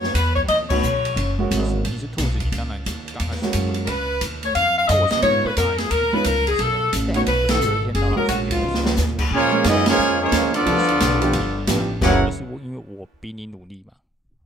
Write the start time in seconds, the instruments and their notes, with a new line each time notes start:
Already playing: upright bass F#2, saxophone section C#5
0.03 snare
0.14 upright bass E2, saxophone section B4, kick, hi-hat pedal, ride
0.36 saxophone section C#5, kick
0.48 upright bass D#2, saxophone section D#5, kick, ride
0.69 grand piano A3 B3 C#4 D#4 F#4, saxophone section C#5, kick, crash
0.82 upright bass B1, hi-hat pedal
1.05 ride
1.16 upright bass F#1, kick, ride
1.38 grand piano G#3 A#3 C#4 E4 F#4
1.51 upright bass G#1, kick, hi-hat pedal, ride
1.85 upright bass A#1, kick, ride
2.18 upright bass B1, kick, snare, hi-hat pedal, ride
2.40 kick, ride
2.52 upright bass C#2, kick, ride
2.86 upright bass D#2, kick, hi-hat pedal, ride
3.08 ride
3.20 upright bass E2, kick, ride
3.31 snare
3.42 grand piano G#3 A#3 C#4 E4 F#4, snare
3.53 upright bass F#2, kick, hi-hat pedal, ride
3.74 ride
3.85 upright bass C#2, saxophone section A#4, kick, ride
3.90 saxophone section B4
4.21 upright bass D#2, kick, hi-hat pedal, ride
4.43 saxophone section C#5, ride
4.55 upright bass F2, saxophone section F5, kick, ride
4.78 saxophone section F5
4.88 upright bass F#2, saxophone section D#5, kick, hi-hat pedal, ride
5.10 saxophone section D#5, muted upright bass stroke, snare, ride
5.22 upright bass G#2, grand piano G#3 B3 C#4 D#4 F4, saxophone section C#5, kick, ride
5.45 saxophone section B4, muted upright bass stroke
5.57 upright bass F2, saxophone section A#4, kick, hi-hat pedal, ride
5.78 saxophone section G#4, snare, ride
5.91 upright bass D#2, saxophone section A#4, kick, ride
6.13 grand piano G#3 B3 C#4 D#4 F4, saxophone section B4
6.24 upright bass C#2, saxophone section A#4, kick, hi-hat pedal, ride
6.47 saxophone section G#4, ride
6.59 upright bass B1, saxophone section A4, kick, ride
6.93 upright bass A1, kick, hi-hat pedal, ride
7.14 grand piano A3 B3 C#4 D#4 F#4, saxophone section C#5, ride
7.26 upright bass B1, saxophone section B4, kick, ride
7.49 saxophone section A4, snare, ride
7.61 upright bass G#1, hi-hat pedal
7.95 upright bass F#1, saxophone section G#4, kick, ride
8.16 grand piano G#3 A#3 C#4 E4 F#4, saxophone section A#4, muted upright bass stroke
8.28 upright bass A#1, saxophone section F#4, kick, hi-hat pedal, ride
8.51 trombone section G#2 B2 F3, saxophone section F4, kick, ride
8.63 upright bass C#2
8.74 snare
8.86 snare
8.96 upright bass D#2, snare, hi-hat pedal
9.19 kick, crash
9.31 upright bass A#2, trombone section F3 G#3 C#4, trumpet section A#3 F4 G#4 C#5
9.52 grand piano G#3 A#3 C#4 F4 G#4
9.64 upright bass F#2, trumpet section B3 E4 G#4 D#5, trombone section D#4, kick, snare, hi-hat pedal, ride
9.86 trombone section F3 G#3 C#4, trumpet section A#3 F4 G#4 C#5, snare, ride
9.98 upright bass F2
10.21 trombone section F3 G#3 C#4, trumpet section A#3 F4 G#4 C#5
10.32 upright bass D#2, kick, snare, hi-hat pedal, ride
10.54 trombone section F3 B3 D4, trumpet section B3 F4 A4 D5, ride
10.66 upright bass D2, grand piano F3 B3 D4 E4 A4, kick, ride
10.88 ride
11.00 upright bass B1, kick, snare, hi-hat pedal, ride
11.21 grand piano F3 B3 D4 E4 G4, ride
11.33 upright bass G1, kick, ride
11.67 upright bass A1, grand piano F3 B3 D4 E4 G4, kick, snare, hi-hat pedal, ride
12.00 upright bass F#1, trombone section F#2 C#3 E3 A#3, grand piano F#3 A#3 C#4 E4 G#4, trumpet section E4 A#4 C#5 F#5, kick, snare, crash